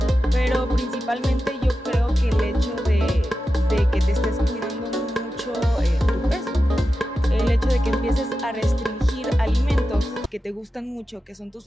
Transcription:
Already playing: fm bass A#1, ambient pad C#4 G#5 C6
0.01 fm electric piano A#3 C#4 G#4 D#5, closed hi-hat, tambourine
0.09 synth pluck C5, kick, closed hi-hat, tambourine
0.24 fm bass A#1, cross-stick, tambourine
0.32 open hi-hat, tambourine
0.47 fm electric piano A#3 C#4 G#4 A#4, closed hi-hat, tambourine
0.55 synth pluck C5, cross-stick, closed hi-hat, tambourine
0.70 fm bass A#1, tambourine
0.78 open hi-hat, tambourine
0.93 synth pluck C5, cross-stick, closed hi-hat, tambourine
1.01 closed hi-hat, tambourine
1.16 tambourine
1.24 fm electric piano A#3 C#4 G#4 C5, synth pluck C#5, kick, open hi-hat, tambourine
1.39 closed hi-hat, tambourine
1.47 cross-stick, closed hi-hat, tambourine
1.62 fm bass A#1, kick, tambourine
1.70 ambient pad D4, cross-stick, open hi-hat, tambourine
1.85 fm electric piano B3 D4 A4 E5, closed hi-hat, tambourine
1.93 synth pluck B4, kick, closed hi-hat, tambourine
2.09 fm bass B1, ambient pad C#5, tambourine
2.16 open hi-hat, tambourine
2.32 fm electric piano B3 D4 A4 C#5, kick, closed hi-hat, tambourine
2.36 synth pluck B4, ambient pad A5, cross-stick, closed hi-hat, tambourine
2.55 fm bass B1, tambourine
2.62 open hi-hat, tambourine
2.78 synth pluck B4, cross-stick, closed hi-hat, tambourine
2.85 fm bass D2, closed hi-hat, tambourine
3.01 fm electric piano B3 D4 A4 E5, tambourine
3.08 fm bass D2, synth pluck C#5, kick, open hi-hat, tambourine
3.24 closed hi-hat, tambourine
3.31 cross-stick, closed hi-hat, tambourine
3.47 kick, tambourine
3.55 fm bass B1, cross-stick, open hi-hat, tambourine
3.70 fm electric piano B3 D4 A4 E5, closed hi-hat, tambourine
3.78 synth pluck B4, kick, closed hi-hat, tambourine
3.93 fm bass B1, cross-stick, tambourine
4.01 open hi-hat, tambourine
4.16 fm electric piano B3 D4 A4 B4, closed hi-hat, tambourine
4.24 synth pluck A4, cross-stick, closed hi-hat, tambourine
4.39 fm bass B1, tambourine
4.47 open hi-hat, tambourine
4.62 synth pluck G#4, cross-stick, closed hi-hat, tambourine
4.70 closed hi-hat, tambourine
4.85 tambourine
4.93 fm electric piano B3 D4 A4 C#5, synth pluck F#4, open hi-hat, tambourine
5.08 closed hi-hat, tambourine
5.16 cross-stick, closed hi-hat, tambourine
5.32 tambourine
5.39 cross-stick, open hi-hat, tambourine
5.55 fm electric piano B3 D4 A4 E5, closed hi-hat, tambourine
5.62 ambient pad C#4, synth pluck A#4, kick, closed hi-hat, crash, tambourine
5.77 fm bass A#1, ambient pad C6, tambourine
5.85 open hi-hat, tambourine
6.01 fm electric piano A#3 C#4 G#4 C5, kick, closed hi-hat, tambourine
6.09 synth pluck A#4, cross-stick, closed hi-hat, tambourine
6.24 fm bass A#1, tambourine
6.32 open hi-hat, tambourine
6.46 synth pluck A#4, ambient pad G#5, cross-stick, closed hi-hat, tambourine
6.55 fm bass C#2, closed hi-hat, tambourine
6.70 fm electric piano A#3 C#4 G#4 D#5, tambourine
6.78 fm bass C#2, synth pluck C5, kick, open hi-hat, tambourine
6.93 closed hi-hat, tambourine
7.01 cross-stick, closed hi-hat, tambourine
7.16 kick, tambourine
7.24 fm bass A#1, cross-stick, open hi-hat, tambourine
7.39 fm electric piano A#3 C#4 G#4 D#5, closed hi-hat, tambourine
7.47 synth pluck C5, kick, closed hi-hat, tambourine
7.62 fm bass A#1, cross-stick, tambourine
7.70 open hi-hat, tambourine
7.85 fm electric piano A#3 C#4 G#4 A#4, closed hi-hat, tambourine
7.93 synth pluck C5, cross-stick, closed hi-hat, tambourine
8.09 fm bass A#1, tambourine
8.16 open hi-hat, tambourine
8.32 synth pluck C5, cross-stick, closed hi-hat, tambourine
8.39 closed hi-hat, tambourine
8.55 tambourine
8.62 fm electric piano A#3 C#4 G#4 C5, synth pluck C#5, kick, open hi-hat, tambourine
8.78 closed hi-hat, tambourine
8.86 cross-stick, closed hi-hat, tambourine
9.01 fm bass A#1, kick, tambourine
9.08 ambient pad D4, cross-stick, open hi-hat, tambourine
9.24 fm electric piano B3 D4 A4 E5, closed hi-hat, tambourine
9.32 synth pluck B4, kick, closed hi-hat, tambourine
9.39 ambient pad C#6
9.47 fm bass B1, tambourine
9.55 open hi-hat, tambourine
9.70 fm electric piano B3 D4 A4 C#5, kick, closed hi-hat, tambourine
9.78 synth pluck B4, cross-stick, closed hi-hat, tambourine
9.93 fm bass B1, ambient pad A5, tambourine
10.01 open hi-hat, tambourine
10.16 synth pluck B4, cross-stick, closed hi-hat, tambourine

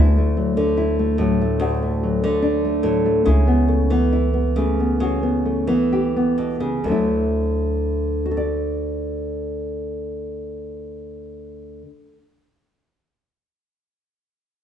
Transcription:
Already playing: nylon-string guitar D2 A3 E4, upright bass D2
0.18 nylon-string guitar A3
0.37 nylon-string guitar F#3
0.57 nylon-string guitar D3 A3
0.77 nylon-string guitar E4
0.99 nylon-string guitar A3
1.18 nylon-string guitar A2 F#3
1.42 nylon-string guitar A3
1.60 nylon-string guitar D2 F#4
1.83 nylon-string guitar A3
2.03 nylon-string guitar F#3
2.24 nylon-string guitar D3 A3
2.42 nylon-string guitar D4
2.65 nylon-string guitar A3
2.83 nylon-string guitar A2 F#3
3.06 nylon-string guitar A3
3.25 upright bass C#2, nylon-string guitar C#3 E4
3.47 nylon-string guitar B3
3.68 nylon-string guitar A3
3.90 nylon-string guitar E3 B3
4.13 nylon-string guitar E4
4.34 nylon-string guitar B3
4.56 nylon-string guitar C#3 A3
4.80 nylon-string guitar B3
5.00 nylon-string guitar C#3 F#4
5.23 nylon-string guitar B3
5.45 nylon-string guitar A3
5.67 nylon-string guitar E3 B3
5.92 nylon-string guitar G4
6.17 nylon-string guitar B3
6.38 nylon-string guitar B2
6.60 nylon-string guitar C#3
6.83 upright bass D2, nylon-string guitar D2 D3
6.88 nylon-string guitar F#3 A3 E4
8.26 nylon-string guitar F#4
8.31 nylon-string guitar A4
8.37 nylon-string guitar D5

